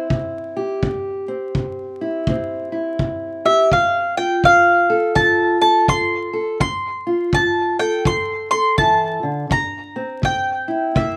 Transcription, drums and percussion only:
0.10 kick
0.83 kick
1.55 kick
2.27 kick
2.99 kick
3.72 kick
4.44 kick
5.16 kick
5.88 kick
6.61 kick
7.33 kick
8.05 kick
8.78 kick
9.51 kick
10.23 kick
10.96 kick

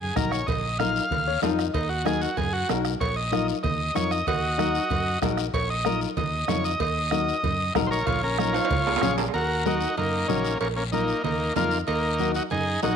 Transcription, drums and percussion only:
0.16 bombo low, bombo rim, high conga, low conga, short guiro
0.32 bombo rim, short guiro
0.48 bombo low, cowbell, high conga, low conga, long guiro
0.80 bombo rim, high conga, short guiro
0.96 short guiro
1.11 bombo low, cowbell, high conga, low conga, long guiro
1.43 bombo rim, high conga, low timbale, short guiro
1.59 bombo rim, short guiro
1.74 bombo low, cowbell, high conga, long guiro
2.06 bombo rim, high conga, short guiro
2.22 short guiro
2.37 bombo low, cowbell, high conga, low conga, long guiro
2.69 bombo rim, high conga, low timbale, short guiro
2.85 bombo rim, short guiro
3.01 bombo low, cowbell, long guiro
3.32 bombo rim, high conga, short guiro
3.48 short guiro
3.64 bombo low, cowbell, high conga, low conga, long guiro
3.96 bombo rim, high conga, short guiro
4.11 bombo rim, short guiro
4.27 bombo low, cowbell, high conga, low conga, long guiro
4.59 bombo rim, high conga, short guiro
4.75 short guiro
4.90 bombo low, cowbell, high conga, low conga, long guiro
5.22 bombo low, bombo rim, high conga, low timbale, short guiro
5.37 bombo rim, short guiro
5.54 bombo low, cowbell, long guiro
5.85 bombo rim, high conga, short guiro
6.01 short guiro
6.17 bombo low, cowbell, high conga, low conga, long guiro
6.48 bombo rim, high conga, low conga, low timbale, short guiro
6.64 short guiro
6.80 bombo low, cowbell, high conga, long guiro
7.11 bombo rim, high conga, short guiro
7.29 short guiro
7.43 bombo low, cowbell, high conga, low conga, long guiro
7.75 bombo low, bombo rim, high conga, low conga, low timbale, short guiro
7.92 short guiro
8.07 bombo low, cowbell, high conga, low conga, long guiro
8.38 bombo rim, high conga, short guiro
8.54 high timbale, short guiro
8.65 high timbale
8.70 bombo low, cowbell, high conga, low conga, long guiro
8.87 low timbale
8.96 low timbale
9.02 bombo rim, high conga, low conga, short guiro
9.18 low timbale, short guiro
9.28 low timbale
9.34 cowbell, high conga, long guiro
9.66 high conga, short guiro
9.81 short guiro
9.97 cowbell, high conga, low conga, long guiro
10.29 high conga, low conga, short guiro
10.45 short guiro
10.61 cowbell, long guiro
10.92 high conga, short guiro
11.08 short guiro
11.25 cowbell, high conga, low conga, long guiro
11.56 high conga, low conga, low timbale, short guiro
11.71 short guiro
11.87 cowbell, high conga, long guiro
12.19 high conga, short guiro
12.34 short guiro
12.50 cowbell, high conga, low conga, long guiro
12.83 high conga, low timbale, short guiro

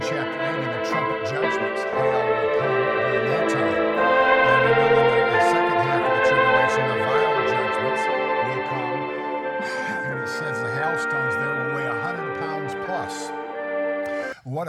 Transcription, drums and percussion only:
0.39 taiko
0.57 taiko mid
0.74 taiko mid
0.91 taiko
1.42 taiko
1.93 taiko
2.44 taiko
2.61 taiko mid
2.78 taiko mid
2.95 taiko
3.46 taiko
3.97 taiko
4.48 taiko
4.66 taiko mid
4.82 taiko mid
5.00 taiko
5.51 taiko
6.02 taiko
6.53 taiko
6.70 taiko mid
6.87 taiko mid
7.04 taiko
7.56 taiko
8.07 taiko
8.58 taiko
8.75 taiko mid
8.92 taiko mid
9.09 taiko
9.60 taiko high
9.77 taiko low-mid
9.94 taiko low
10.11 taiko
10.62 taiko
11.65 taiko
12.15 taiko
12.67 taiko
13.69 taiko
14.20 taiko

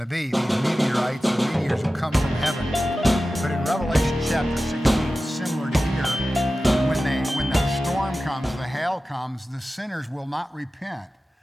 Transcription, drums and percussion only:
0.33 snare
0.49 snare
0.63 snare
0.78 snare
0.94 snare
1.24 snare
1.38 snare
1.54 mid tom
1.69 mid tom
1.84 mid tom
2.14 kick, closed hi-hat
2.46 closed hi-hat
2.75 closed hi-hat
3.05 kick, snare, closed hi-hat
3.35 closed hi-hat
3.66 closed hi-hat
3.95 kick, closed hi-hat
4.26 closed hi-hat
4.56 closed hi-hat
4.85 kick, snare, closed hi-hat
5.15 closed hi-hat
5.45 closed hi-hat
5.75 kick, closed hi-hat
6.05 closed hi-hat
6.35 closed hi-hat
6.65 kick, snare, closed hi-hat
6.95 closed hi-hat
7.24 closed hi-hat
7.54 kick, closed hi-hat
7.84 closed hi-hat
8.14 closed hi-hat
8.44 kick, snare
8.74 snare
8.88 snare
9.04 snare
9.18 snare

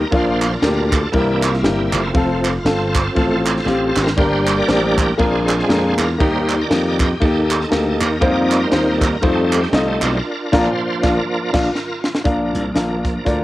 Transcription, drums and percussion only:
0.12 kick, ride
0.42 clap, ride
0.63 snare, ride
0.92 kick, snare, clap, ride
1.13 kick, ride
1.43 clap, ride
1.54 snare
1.64 snare, ride
1.93 clap, ride
2.15 kick, ride
2.44 clap, ride
2.66 snare, ride
2.95 kick, snare, clap, ride
3.16 kick, ride
3.46 clap, ride
3.56 snare
3.67 snare
3.96 snare, clap
4.07 snare
4.18 kick, ride
4.47 clap, ride
4.68 snare, ride
4.98 kick, clap, ride
5.19 kick, ride
5.48 clap, ride
5.59 snare
5.70 snare, ride
5.99 clap, ride
6.20 kick, ride
6.49 clap, ride
6.71 snare, ride
7.00 kick, snare, clap, ride
7.21 kick, ride
7.50 clap, ride
7.61 snare
7.72 snare, ride
8.01 clap, ride
8.22 kick, ride
8.51 clap, ride
8.72 snare, ride
9.01 kick, clap, ride
9.22 kick, ride
9.52 clap, ride
9.63 snare
9.73 snare, ride
10.02 clap, ride
10.53 kick, snare, crash
11.03 kick, snare
11.54 kick, snare, crash
11.75 snare
12.04 snare
12.15 snare
12.25 kick, closed hi-hat
12.55 closed hi-hat
12.76 snare, closed hi-hat
13.05 kick, snare, closed hi-hat
13.26 kick, closed hi-hat

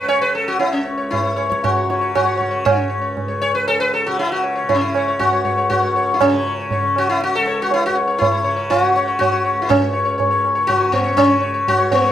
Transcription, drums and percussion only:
0.09 tabla na
0.60 tabla tin
1.13 tabla tin, tabla ge
1.38 tabla na
1.52 tabla ke
1.64 tabla na, tabla ge
1.90 tabla te
2.15 tabla na, tabla ge
2.41 tabla ge
2.66 tabla na, tabla ge
3.17 tabla tin, tabla ge
3.43 tabla na
3.68 tabla na
3.93 tabla na
4.18 tabla tin
4.69 tabla tin, tabla ge
4.95 tabla na
5.20 tabla na, tabla ge
5.45 tabla ge
5.71 tabla tin, tabla ge
6.21 tabla na, tabla ge
6.71 tabla tin, tabla ge
6.96 tabla na
7.21 tabla te
7.46 tabla te
7.71 tabla tin
8.22 tabla tin, tabla ge
8.71 tabla na, tabla ge
8.96 tabla te
9.21 tabla tin, tabla ge
9.70 tabla na, tabla ge
10.20 tabla tin, tabla ge
10.44 tabla na
10.69 tabla tin, tabla ge
10.93 tabla tin, tabla ge
11.18 tabla na, tabla ge
11.68 tabla tin, tabla ge
11.91 tabla tin, tabla ge

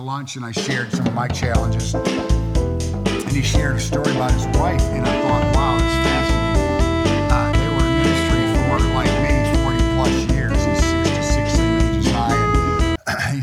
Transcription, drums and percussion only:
0.56 snare
0.69 snare
0.93 high tom
1.06 mid tom
1.30 floor tom
1.42 floor tom
1.54 kick, closed hi-hat
1.79 closed hi-hat
2.05 snare, closed hi-hat
2.29 kick, closed hi-hat
2.55 kick, closed hi-hat
2.80 closed hi-hat
3.06 snare, closed hi-hat
3.30 closed hi-hat
3.43 snare
3.55 kick, closed hi-hat
3.79 closed hi-hat
4.04 snare, closed hi-hat
4.28 kick, closed hi-hat
4.53 kick, closed hi-hat
4.79 kick, closed hi-hat
5.05 snare
5.29 mid tom
5.42 floor tom
5.53 kick, closed hi-hat
5.79 kick, closed hi-hat
6.04 snare, closed hi-hat
6.29 kick, closed hi-hat
6.55 kick, closed hi-hat
6.79 kick, closed hi-hat
7.05 snare, closed hi-hat
7.29 kick, closed hi-hat
7.55 kick, closed hi-hat
7.79 kick, closed hi-hat
8.04 snare, closed hi-hat
8.19 snare
8.29 kick, closed hi-hat
8.55 kick, closed hi-hat
8.79 kick, closed hi-hat
9.05 snare, closed hi-hat
9.29 kick, closed hi-hat
9.43 snare
9.54 kick, closed hi-hat
9.79 kick, closed hi-hat
10.04 snare, closed hi-hat
10.18 snare
10.29 kick, closed hi-hat
10.54 kick, closed hi-hat
10.79 kick, closed hi-hat
11.05 snare, closed hi-hat
11.30 kick, closed hi-hat
11.44 snare
11.55 kick, closed hi-hat
11.80 kick, closed hi-hat
12.05 snare, closed hi-hat
12.29 closed hi-hat
12.54 kick, closed hi-hat
12.79 kick, closed hi-hat

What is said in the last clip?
lunch, and I shared some of my challenges. And he shared a story about his wife, and I thought, wow, that's fascinating. Uh, they were in ministry for, like me, 40 plus years. He's 66, same age as I. And he